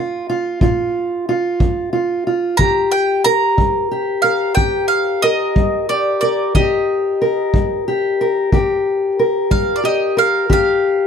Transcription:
Already playing: F3 F4
0.29 F4
0.61 A#2 F4, kick
1.29 F4
1.60 F3, kick
1.93 F4
2.27 F4
2.57 D#3 G4 A#5, kick
2.92 G5
3.24 A#4 A#5
3.57 G3, kick
3.91 G4
4.22 A#4 F5
4.55 D#3 G4 G5, kick
4.88 F5
5.22 A#4 D#5
5.56 G3, kick
5.89 G4 D5
6.21 A#4 D5
6.55 D#3 G4 D#5, kick
7.22 A#4
7.53 G3, kick
7.88 G4
8.21 A#4
8.52 D#3 G4, kick
9.19 A#4
9.51 G3 F5, kick
9.76 D5
9.84 G4 D#5
10.17 A#4 F5
10.49 D#3 G4 F5, kick

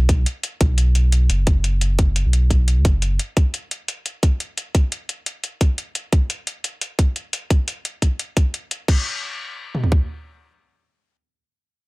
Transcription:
Already playing: B1
0.09 kick, closed hi-hat
0.26 closed hi-hat
0.43 closed hi-hat
0.61 B1, kick, closed hi-hat
0.78 closed hi-hat
0.95 closed hi-hat
1.12 closed hi-hat
1.30 F#1, closed hi-hat
1.47 kick, closed hi-hat
1.64 closed hi-hat
1.81 closed hi-hat
1.99 kick, closed hi-hat
2.16 closed hi-hat
2.25 B1
2.33 closed hi-hat
2.50 kick, closed hi-hat
2.68 closed hi-hat
2.77 D#2
2.85 F#1, kick, closed hi-hat
3.02 closed hi-hat
3.19 closed hi-hat
3.37 kick, closed hi-hat
3.54 closed hi-hat
3.71 closed hi-hat
3.88 closed hi-hat
4.06 closed hi-hat
4.23 kick, closed hi-hat
4.40 closed hi-hat
4.58 closed hi-hat
4.75 kick, closed hi-hat
4.92 closed hi-hat
5.09 closed hi-hat
5.26 closed hi-hat
5.44 closed hi-hat
5.61 kick, closed hi-hat
5.78 closed hi-hat
5.95 closed hi-hat
6.13 kick, closed hi-hat
6.30 closed hi-hat
6.47 closed hi-hat
6.64 closed hi-hat
6.81 closed hi-hat
6.99 kick, closed hi-hat
7.16 closed hi-hat
7.33 closed hi-hat
7.50 kick, closed hi-hat
7.68 closed hi-hat
7.85 closed hi-hat
8.02 kick, closed hi-hat
8.19 closed hi-hat
8.37 kick, closed hi-hat
8.54 closed hi-hat
8.71 closed hi-hat
8.88 kick, crash
9.75 mid tom
9.84 floor tom
9.92 kick

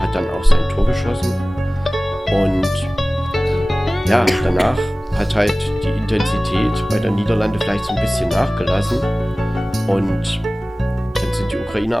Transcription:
Already playing: A1 C#4 E4 F#4 A4 C#5
0.15 E1 C#5
0.34 E4
0.50 F#1 C#4 A4 C#5 F#5
0.69 F#4
0.86 F#1 C#4 A4 C#5 F#5
1.04 C#4 F#4 A4 G#5
1.21 F#2 C#5, tambourine
1.40 C#4
1.57 F#1 C#5
1.76 C#4
1.86 D5
1.93 A4 C#5
2.12 F#4
2.27 G#1 C#5 E5
2.47 F#4
2.63 F#1 D5, tambourine
2.82 C#4
2.98 E1 C#5
3.18 C#4
3.34 F#1 D4 A4 C#5 F#5
3.53 F#4
3.69 F#1 D4 G#4 C#5 F#5
3.87 D4 F#4 C#5 A5
4.05 F#2 C#5, tambourine
4.24 D4
4.41 F#1 C#5
4.59 D4
4.77 A4
4.95 F#4
5.12 G#1 C#5
5.30 F#4
5.47 F#1 A4 C#5, tambourine
5.66 D4
5.83 G#1 C#5
6.02 D4
6.18 A1 C#4 A4 C#5 F#5
6.37 F#4
6.54 A1 C#4 A4 C#5 F#5
6.71 C#4 F#4 A4 F#5
6.90 A2 C#5, tambourine
7.08 E4
7.26 A1 C#5
7.43 E4
7.60 A4 C#5
7.78 F#4
7.89 F#5
7.96 B1 C#5 E5
8.13 F#4
8.31 A1 D5, tambourine
8.48 E4
8.67 G#1 C#5
8.85 E4
9.02 A1 C#4 A4 F#5
9.20 F#4
9.37 A1 C#4 A4 C#5 A5
9.55 C#4 F#4 A4 F#5
9.73 A2 C#5, tambourine
9.91 E4
10.08 A1 C#5
10.26 E4
10.44 A4
10.62 F#4
10.79 B1 C#5
10.97 F#4
11.15 A1 B4 C#5, tambourine
11.33 E4
11.51 E1 C#5
11.69 E4

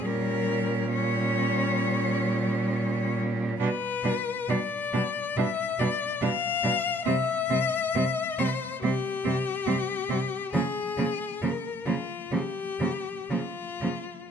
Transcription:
0.04 A#2 G3 C#4 A#4
0.92 G3 C#4 C#5
3.59 B2 G3 D4 B4
4.04 B2 G3 D4
4.49 B2 G3 D4 D5
4.93 B2 G3 D4
5.37 B2 G3 D4 E5
5.79 B2 G3 D4 D5
6.21 B2 G3 D4 F5
6.63 B2 G3 D4
7.05 C3 G3 C4 E5
7.50 C3 G3 C4
7.95 C3 G3 C4
8.39 C3 G3 C4 C5
8.82 C3 G3 C4 G4
9.24 C3 G3 C4
9.66 C3 G3 C4
10.09 C3 G3 C4
10.53 C#3 F3 A#3 G#4
10.98 C#3 F3 A#3
11.41 C#3 F3 A#3 A#4
11.86 C#3 F3 A#3 F4
12.31 C#3 F3 A#3 G4
12.79 C#3 F3 A#3
13.30 C#3 F3 A#3 F4
13.81 C#3 F3 A#3

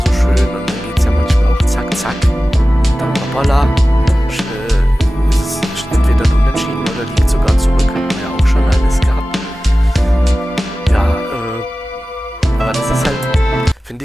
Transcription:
Already playing: F5
0.06 B1 F3 B3 D4 B4 D6, kick, closed hi-hat
0.37 closed hi-hat, shaker
0.68 snare, closed hi-hat
0.97 D2 F3 B3 D4, kick, shaker
1.30 A1, kick, closed hi-hat
1.60 F3 B3 D4, kick, shaker
1.92 snare, closed hi-hat
2.09 snare
2.22 G#1 F3 B3 D4, kick, closed hi-hat, shaker
2.53 A1 C3 E3 A3 B3 E4 A4 B4 B5, kick, closed hi-hat
2.85 closed hi-hat, shaker
3.00 C3 E3 A3 B3 E4
3.15 snare, closed hi-hat
3.44 C2, kick, shaker
3.62 C3 E3 A3 B3 E4
3.77 A1, kick, closed hi-hat
4.07 kick, shaker
4.39 snare, closed hi-hat
4.70 F1, closed hi-hat, shaker
5.00 G#1 G#2 D3 E3 G#3 B3 E4 G#4 E5 D6, kick, closed hi-hat
5.32 closed hi-hat, shaker
5.63 snare, closed hi-hat
5.91 B1 G#2 D3 E3 G#3 B3 E4, shaker
6.25 G1, kick, closed hi-hat
6.54 G#2 D3 E3 G#3 B3 E4, shaker
6.86 snare, closed hi-hat
7.16 E1 G#2 D3 E3 G#3 B3 E4, kick, closed hi-hat, shaker
7.48 F1 F3 A3 C4 A4 F5 C6, kick, closed hi-hat
7.79 closed hi-hat, shaker
7.95 F3 A3 C4
8.10 snare, closed hi-hat
8.39 A1, kick, shaker
8.55 F3 A3 C4
8.72 F1, kick, closed hi-hat
9.02 kick, shaker
9.34 snare, closed hi-hat
9.64 A1, closed hi-hat, shaker
9.95 B1 F3 B3 D4 B4 D6, kick, closed hi-hat
10.27 closed hi-hat, shaker
10.58 snare, closed hi-hat
10.87 D2 F3 B3 D4, kick, shaker
12.42 B2 C3 E3 A3 E4 A4 C5 B5, kick, closed hi-hat
12.60 E5
12.74 D5, closed hi-hat, shaker
12.90 B2 C3 E3 A3 E4
13.04 C5, snare, closed hi-hat
13.34 A4, kick, shaker
13.52 B2 C3 E3 A3 E4
13.67 kick, closed hi-hat

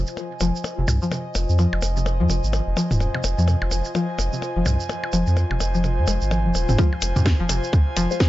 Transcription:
Already playing: F4 C5 D#5 G#5
0.07 shaker
0.17 percussion blips, shaker
0.40 F1 F3, percussion blips, shaker
0.56 shaker
0.64 percussion blips, shaker
0.78 F1 C3
0.88 C2, mid tom, percussion blips, shaker
1.02 F3, shaker
1.12 C3, percussion blips, shaker
1.35 F1, percussion blips, shaker
1.49 F2, shaker
1.59 F3, percussion blips, shaker
1.73 F1, percussion blips
1.82 F1, percussion blips, shaker
1.97 C3, shaker
2.06 percussion blips, shaker
2.20 F2 F3
2.30 F1 C3, percussion blips, shaker
2.44 G#1, shaker
2.53 percussion blips, shaker
2.67 F1
2.77 F3, percussion blips, shaker
2.91 D#1, mid tom, shaker
3.00 percussion blips, shaker
3.15 C3, percussion blips
3.24 F1, percussion blips, shaker
3.38 F2 F3, shaker
3.48 C3, percussion blips, shaker
3.62 F1, percussion blips
3.71 F1, percussion blips, shaker
3.85 shaker
3.95 F3, percussion blips, shaker
4.19 F1, percussion blips, shaker
4.33 C3, shaker
4.42 percussion blips, shaker
4.56 F1 F3
4.66 C2 C3, mid tom, percussion blips, shaker
4.80 shaker
4.89 percussion blips, shaker
5.04 percussion blips
5.13 F1 F3, percussion blips, shaker
5.27 F2, shaker
5.37 percussion blips, shaker
5.51 F1 C3, percussion blips
5.60 F1, percussion blips, shaker
5.74 F3, shaker
5.84 C3, percussion blips, shaker
5.98 F2
6.07 F1 G#3, percussion blips, shaker
6.21 G#1, shaker
6.31 F3, percussion blips, shaker
6.45 F1 F3
6.55 D#1, percussion blips, shaker
6.69 F1 C4, mid tom, shaker
6.78 F3 G#3 F4 C5, kick, percussion blips, shaker
6.93 percussion blips
7.02 F1, open hi-hat, percussion blips, shaker
7.16 F2 C3, mid tom, shaker
7.26 kick, snare, percussion blips, shaker
7.40 F1 F3
7.49 F1 C3, open hi-hat, percussion blips, shaker
7.64 shaker
7.73 kick, percussion blips, shaker
7.97 F1 F3, open hi-hat, percussion blips, shaker
8.11 G#3 F4 C5, shaker
8.20 kick, snare, percussion blips, shaker

